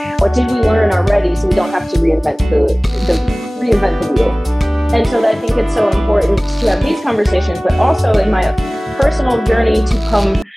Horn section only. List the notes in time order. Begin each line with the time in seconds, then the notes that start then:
3.73 B3 D4 G4
4.17 D4 F#4 A4
4.61 B3 D4 G4
5.05 A3 C4 E4
5.49 G3 B3 D4
7.26 A3 D4 F#4
7.70 D4 F#4 A4
8.15 A3 D4 F#4
8.59 F#3 A3 E4
9.47 F#3 A3 D4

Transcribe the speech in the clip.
What did we learn already so we don't have to reinvent the the reinvent the wheel and so i think it's so important to have these conversations but also in my personal journey to come